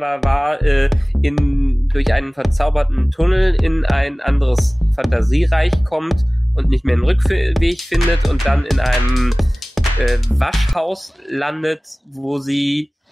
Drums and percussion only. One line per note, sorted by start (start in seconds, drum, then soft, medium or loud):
0.23 kick loud
0.92 kick medium
1.38 kick loud
2.07 kick loud
2.45 kick loud
3.59 kick medium
3.90 kick loud
4.58 kick loud
5.04 kick loud
5.73 kick loud
6.11 kick loud
7.26 kick medium
7.56 kick loud
7.71 closed hi-hat soft
7.79 open hi-hat loud
7.94 cross-stick soft
7.94 closed hi-hat medium
8.02 clap loud
8.25 kick loud
8.25 open hi-hat medium
8.40 clap medium
8.40 closed hi-hat medium
8.71 kick loud
8.71 open hi-hat loud
8.86 closed hi-hat medium
8.94 clap loud
9.09 closed hi-hat soft
9.16 open hi-hat medium
9.32 cross-stick medium
9.32 closed hi-hat medium
9.39 kick loud
9.55 closed hi-hat soft
9.62 open hi-hat loud
9.77 kick loud
9.77 closed hi-hat medium
9.85 clap loud
10.08 open hi-hat medium
10.23 closed hi-hat medium
10.54 clap medium
10.54 open hi-hat loud
10.69 closed hi-hat medium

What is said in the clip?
da war, äh, in durch einen verzauberten Tunnel in ein anderes Fantasiereich kommt und nicht mehr einen Rückweg findet und dann in einem äh, Waschhaus landet, wo sie